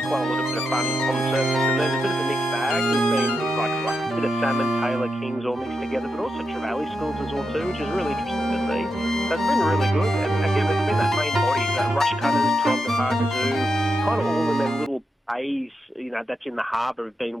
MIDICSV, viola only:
0, 0, Header, 1, 2, 480
1, 0, Start_track
1, 0, Key_signature, -3, "major"
1, 0, Tempo, 445765
1, 38, Time_signature, 6, 3, 24, 8
1, 3399, Tempo, 480384
1, 5799, Tempo, 459067
1, 6759, Tempo, 446097
1, 10119, Tempo, 438596
1, 14439, Tempo, 453172
1, 15833, End_track
2, 0, Start_track
2, 0, Title_t, "Viola"
2, 0, Program_c, 0, 41
2, 12, Note_on_c, 0, 63, 80
2, 688, Note_off_c, 0, 63, 0
2, 731, Note_on_c, 0, 63, 73
2, 1438, Note_off_c, 0, 63, 0
2, 1461, Note_on_c, 0, 65, 88
2, 2163, Note_off_c, 0, 65, 0
2, 2173, Note_on_c, 0, 65, 74
2, 2889, Note_off_c, 0, 65, 0
2, 2904, Note_on_c, 0, 68, 90
2, 3594, Note_off_c, 0, 68, 0
2, 3637, Note_on_c, 0, 67, 75
2, 4345, Note_on_c, 0, 65, 83
2, 4360, Note_off_c, 0, 67, 0
2, 5584, Note_off_c, 0, 65, 0
2, 5789, Note_on_c, 0, 67, 47
2, 5911, Note_on_c, 0, 63, 42
2, 5927, Note_off_c, 0, 67, 0
2, 6024, Note_on_c, 0, 67, 41
2, 6040, Note_off_c, 0, 63, 0
2, 6150, Note_on_c, 0, 63, 42
2, 6166, Note_off_c, 0, 67, 0
2, 6274, Note_off_c, 0, 63, 0
2, 6280, Note_on_c, 0, 67, 42
2, 6390, Note_on_c, 0, 63, 42
2, 6406, Note_off_c, 0, 67, 0
2, 6509, Note_on_c, 0, 67, 43
2, 6525, Note_off_c, 0, 63, 0
2, 6624, Note_on_c, 0, 63, 42
2, 6639, Note_off_c, 0, 67, 0
2, 6750, Note_off_c, 0, 63, 0
2, 6755, Note_on_c, 0, 67, 44
2, 6866, Note_on_c, 0, 63, 42
2, 6882, Note_off_c, 0, 67, 0
2, 6986, Note_on_c, 0, 67, 47
2, 7002, Note_off_c, 0, 63, 0
2, 7102, Note_on_c, 0, 63, 42
2, 7118, Note_off_c, 0, 67, 0
2, 7199, Note_off_c, 0, 63, 0
2, 7206, Note_on_c, 0, 56, 51
2, 7341, Note_on_c, 0, 58, 46
2, 7357, Note_off_c, 0, 56, 0
2, 7455, Note_on_c, 0, 56, 47
2, 7471, Note_off_c, 0, 58, 0
2, 7584, Note_on_c, 0, 58, 44
2, 7600, Note_off_c, 0, 56, 0
2, 7688, Note_off_c, 0, 58, 0
2, 7695, Note_on_c, 0, 56, 47
2, 7828, Note_on_c, 0, 58, 49
2, 7844, Note_off_c, 0, 56, 0
2, 7944, Note_on_c, 0, 56, 52
2, 7960, Note_off_c, 0, 58, 0
2, 8068, Note_on_c, 0, 58, 52
2, 8084, Note_off_c, 0, 56, 0
2, 8186, Note_off_c, 0, 58, 0
2, 8192, Note_on_c, 0, 56, 51
2, 8319, Note_on_c, 0, 58, 52
2, 8335, Note_off_c, 0, 56, 0
2, 8450, Note_on_c, 0, 56, 55
2, 8467, Note_off_c, 0, 58, 0
2, 8577, Note_on_c, 0, 58, 53
2, 8593, Note_off_c, 0, 56, 0
2, 8682, Note_off_c, 0, 58, 0
2, 8689, Note_on_c, 0, 55, 60
2, 8821, Note_on_c, 0, 58, 57
2, 8837, Note_off_c, 0, 55, 0
2, 8927, Note_on_c, 0, 55, 61
2, 8943, Note_off_c, 0, 58, 0
2, 9050, Note_on_c, 0, 58, 65
2, 9066, Note_off_c, 0, 55, 0
2, 9159, Note_off_c, 0, 58, 0
2, 9165, Note_on_c, 0, 55, 59
2, 9295, Note_on_c, 0, 58, 59
2, 9311, Note_off_c, 0, 55, 0
2, 9405, Note_on_c, 0, 55, 65
2, 9421, Note_off_c, 0, 58, 0
2, 9517, Note_on_c, 0, 58, 57
2, 9533, Note_off_c, 0, 55, 0
2, 9640, Note_off_c, 0, 58, 0
2, 9649, Note_on_c, 0, 55, 64
2, 9768, Note_on_c, 0, 58, 66
2, 9784, Note_off_c, 0, 55, 0
2, 9882, Note_on_c, 0, 55, 71
2, 9898, Note_off_c, 0, 58, 0
2, 10009, Note_on_c, 0, 58, 58
2, 10026, Note_off_c, 0, 55, 0
2, 10114, Note_off_c, 0, 58, 0
2, 10121, Note_on_c, 0, 67, 74
2, 10239, Note_on_c, 0, 63, 58
2, 10256, Note_off_c, 0, 67, 0
2, 10343, Note_on_c, 0, 67, 70
2, 10359, Note_off_c, 0, 63, 0
2, 10477, Note_on_c, 0, 63, 66
2, 10493, Note_off_c, 0, 67, 0
2, 10577, Note_off_c, 0, 63, 0
2, 10583, Note_on_c, 0, 67, 69
2, 10707, Note_on_c, 0, 63, 69
2, 10724, Note_off_c, 0, 67, 0
2, 10826, Note_on_c, 0, 67, 77
2, 10842, Note_off_c, 0, 63, 0
2, 10958, Note_on_c, 0, 63, 62
2, 10975, Note_off_c, 0, 67, 0
2, 11058, Note_off_c, 0, 63, 0
2, 11065, Note_on_c, 0, 67, 74
2, 11181, Note_on_c, 0, 63, 68
2, 11197, Note_off_c, 0, 67, 0
2, 11295, Note_on_c, 0, 67, 81
2, 11312, Note_off_c, 0, 63, 0
2, 11422, Note_on_c, 0, 63, 65
2, 11438, Note_off_c, 0, 67, 0
2, 11527, Note_off_c, 0, 63, 0
2, 11533, Note_on_c, 0, 65, 85
2, 11585, Note_off_c, 0, 65, 0
2, 11659, Note_on_c, 0, 65, 68
2, 11710, Note_off_c, 0, 65, 0
2, 11790, Note_on_c, 0, 65, 62
2, 11839, Note_off_c, 0, 65, 0
2, 12034, Note_on_c, 0, 65, 102
2, 12082, Note_off_c, 0, 65, 0
2, 12274, Note_on_c, 0, 65, 79
2, 12323, Note_off_c, 0, 65, 0
2, 12395, Note_on_c, 0, 65, 76
2, 12443, Note_off_c, 0, 65, 0
2, 12513, Note_on_c, 0, 65, 91
2, 12561, Note_off_c, 0, 65, 0
2, 12626, Note_on_c, 0, 65, 86
2, 12676, Note_off_c, 0, 65, 0
2, 12873, Note_on_c, 0, 65, 64
2, 12922, Note_off_c, 0, 65, 0
2, 12996, Note_on_c, 0, 62, 97
2, 13044, Note_off_c, 0, 62, 0
2, 13097, Note_on_c, 0, 62, 63
2, 13149, Note_off_c, 0, 62, 0
2, 13213, Note_on_c, 0, 62, 77
2, 13266, Note_off_c, 0, 62, 0
2, 13453, Note_on_c, 0, 62, 100
2, 13505, Note_off_c, 0, 62, 0
2, 13694, Note_on_c, 0, 58, 67
2, 13746, Note_off_c, 0, 58, 0
2, 13812, Note_on_c, 0, 58, 68
2, 13865, Note_off_c, 0, 58, 0
2, 13944, Note_on_c, 0, 58, 90
2, 13994, Note_off_c, 0, 58, 0
2, 14053, Note_on_c, 0, 58, 78
2, 14106, Note_off_c, 0, 58, 0
2, 14303, Note_on_c, 0, 58, 72
2, 14354, Note_off_c, 0, 58, 0
2, 14412, Note_on_c, 0, 63, 78
2, 15127, Note_on_c, 0, 68, 64
2, 15143, Note_off_c, 0, 63, 0
2, 15833, Note_off_c, 0, 68, 0
2, 15833, End_track
0, 0, End_of_file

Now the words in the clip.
quite a little bit of fun on the surface, and there's a bit of a mixed bag. There's been like like a bit of salmon, tailor Kings all mixed together, but also trevally schools as well too, which is really interesting to see. That's been really good, and again, it's been that main body, that Rushcutters, Taronga Park Zoo, kind of all in them little bays, you know, that's in the harbour have been